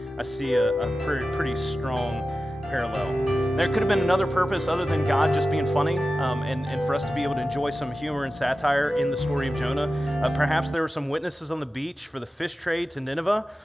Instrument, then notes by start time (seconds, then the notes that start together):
harp
Already playing: C2 G3 D4 E4 C5 D5 E5 G5
0.06 G4
0.26 E4
0.43 D4 B4
0.63 G3
0.81 D2 E4 C5
1.00 G4 E5
1.20 A2 F4 D5
1.60 D4
1.96 F3 C5 G5
2.28 E4
2.63 D4 A4 F5
2.79 F4 D5
2.94 C2 G4 E5
3.26 G2 F4 D5
3.59 D4 G4 E5
3.75 F4 D5
3.92 A#3 E4 C5
4.24 E4
4.54 D4 E4 C5
4.72 G4 E5
4.87 G1 G2 G4 D5
5.06 A4 F5
5.23 D3 G4 E5
5.60 B3
5.96 A3 D5 A5
6.31 D4
6.65 B3 B4 G5
7.01 A#1 A#2 A4 F5
7.40 F3
7.75 D4
8.11 F3
8.48 A3
8.83 D4 B4
9.17 D2 D3 E4 C5
9.37 G4 E5
9.53 F3 F4 D5
9.87 C4
10.07 A4 F5
10.24 F3 C5 G5
10.58 A3